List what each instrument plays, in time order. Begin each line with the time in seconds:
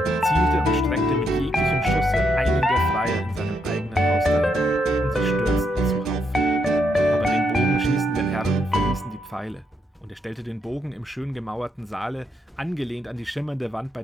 Already playing: clarinet A4, electric slide guitar C5
0.05 upright bass E2, steel-string acoustic guitar E3 A3 C4 E4 A4
0.23 clarinet F#5, electric slide guitar A5
0.35 upright bass D2, steel-string acoustic guitar D3 A3 C4 F#4 A4
0.65 upright bass C2, steel-string acoustic guitar D3 A3 C4 F#4 A4, pedal steel guitar E4
0.84 pedal steel guitar D4
0.95 upright bass A1, steel-string acoustic guitar D3 A3 C4 F#4 A4, pedal steel guitar E4
1.14 pedal steel guitar A4
1.25 upright bass F#1, steel-string acoustic guitar D3 A3 C4 F#4 A4, pedal steel guitar F#4
1.54 upright bass E1, steel-string acoustic guitar E3 G3 B3 F#4, clarinet E5, electric slide guitar G5
1.85 upright bass G1, steel-string acoustic guitar E3 G3 B3 F#4, clarinet B4, electric slide guitar F#5
2.14 upright bass B1, steel-string acoustic guitar E3 G3 B3 F#4, clarinet B4, electric slide guitar E5
2.45 upright bass D2, steel-string acoustic guitar E3 G3 B3 F#4
2.63 clarinet G5, electric slide guitar B5, muted upright bass stroke
2.76 upright bass E2, steel-string acoustic guitar E3 G3 C4 E4 A4
3.05 upright bass F#2, steel-string acoustic guitar E3 G3 C4 E4 A4
3.35 upright bass G2, steel-string acoustic guitar E3 G3 C4 E4 A4
3.53 muted upright bass stroke
3.65 upright bass A2, steel-string acoustic guitar E3 G3 C4 E4 A4
3.95 upright bass F#2, steel-string acoustic guitar D3 A3 C4 F#4 A4, clarinet D5, electric slide guitar F#5
4.25 upright bass E2, steel-string acoustic guitar D3 A3 C4 F#4 A4, clarinet A4, electric slide guitar D5
4.44 clarinet A4, electric slide guitar C5
4.54 upright bass D2, steel-string acoustic guitar D3 A3 C4 F#4 A4, clarinet A4, electric slide guitar C5
4.74 muted upright bass stroke
4.85 upright bass C2, steel-string acoustic guitar D3 A3 C4 F#4 A4
5.15 upright bass B1, steel-string acoustic guitar D3 F#3 B3 D4 G4, clarinet G4, electric slide guitar B4
5.45 upright bass A1, steel-string acoustic guitar D3 F#3 B3 D4 G4
5.75 upright bass B1, steel-string acoustic guitar D3 F#3 B3 D4 G4
5.94 muted upright bass stroke
6.05 upright bass C2, steel-string acoustic guitar D3 F#3 B3 D4 G4
6.35 upright bass D2, steel-string acoustic guitar D3 A3 C4 F#4 A4, clarinet D4, electric slide guitar F#5
6.64 upright bass E2, steel-string acoustic guitar D3 A3 C4 F#4 A4, clarinet A3, electric slide guitar D5
6.95 upright bass F#2, steel-string acoustic guitar D3 A3 C4 F#4 A4, clarinet A3, electric slide guitar D5
7.24 upright bass A2, steel-string acoustic guitar D3 A3 C4 F#4 A4, clarinet D4, electric slide guitar F#5
7.54 upright bass G2, steel-string acoustic guitar D3 F#3 B3 D4 G4, clarinet D4, electric slide guitar G5
7.73 muted upright bass stroke
7.84 upright bass B2, steel-string acoustic guitar D3 F#3 B3 D4 G4
8.14 upright bass D2, steel-string acoustic guitar D3 F#3 B3 D4 G4
8.44 upright bass F#2, steel-string acoustic guitar D3 F#3 B3 D4 G4
8.73 upright bass G1, steel-string acoustic guitar G2 D3 F#3 B3 D4 G4, clarinet G4, electric slide guitar B5